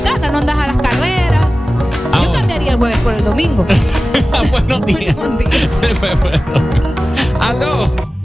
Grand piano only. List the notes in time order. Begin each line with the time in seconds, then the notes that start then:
Already playing: F#3 B3 D#4 G#4
1.17 F#3 A#3 C#4 A#4
1.80 F#3 A#3 C#4 A#4
3.19 F#3 A#3 C#4 A#4
3.44 G#3 A#3 D#4 A#4
3.82 G#3 A#3 D#4 A#4
5.20 G#3 A#3 D#4 A#4
5.45 F#3 A#3 D#4 A#4
6.47 F#3 A#3 D#4 A#4
7.22 F#3 B3 D#4 B4